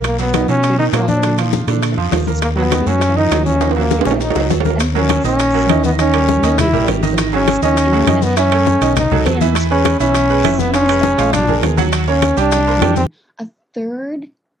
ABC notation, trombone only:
X:1
M:4/4
L:1/8
Q:1/4=202
K:Ebm
V:1 name="Trombone"
^A, =B,2 ^C2 ^D A, =D- | =D z6 z | B, C2 D2 E2 D- | D B,2 D E2 z2 |
z D2 D4 C | D4 _F2 z2 | z D2 D4 C | ^C4 ^D2 z2 |
z D2 D4 =B, | D4 =D2 z2 | z D2 =D4 =C |]